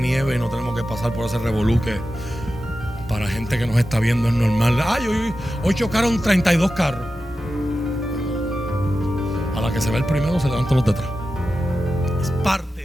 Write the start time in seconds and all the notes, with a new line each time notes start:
Already playing: A#2 F3 C4 A#4 C5 F5 A#5
0.10 D5
0.27 C5
0.43 A#5
0.61 D6
0.78 A#5
0.95 D5
1.12 A#4
1.28 C4
1.46 D#2
1.64 A#2
1.80 A#3
1.97 G4
2.14 F5
2.31 A#4
2.47 G5
2.63 F6
2.80 G5
2.97 F5
3.14 G4
3.31 A#3
3.46 G#2
3.63 D#3
3.80 C4
3.95 A#4
4.12 D#5
4.28 C5
4.43 A#5
4.59 D#6
4.75 A#5
4.92 D#5
5.09 A#4
5.25 C4
5.41 C#2
5.57 G#2
5.73 C#4
5.90 F4
6.06 D#5
6.22 C#5
6.38 F5
6.54 D#6
6.70 F5
6.87 D#5
7.02 F4
7.20 C#4
7.37 D2
7.54 A2
7.70 C4
7.85 F4
8.02 D5
8.18 C5
8.35 F5
8.51 D6
8.68 G2
8.84 D3
9.01 A#3
9.18 G4
9.34 D#2
9.51 A#2
9.68 A#3
9.84 G4
10.00 D5
10.17 A#4
10.34 G5
10.50 D6
10.66 G5
10.84 D5
11.02 G4
11.19 A#3
11.36 F2
11.53 C3
11.69 A3
11.86 G4
12.04 D#5
12.22 A4
12.39 G5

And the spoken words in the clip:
nieve y no tenemos que pasar por ese revolú que para gente que nos está viendo es normal. Ay, hoy, hoy chocaron 32 carros. A la que se ve el primero se levantan los detrás. Es parte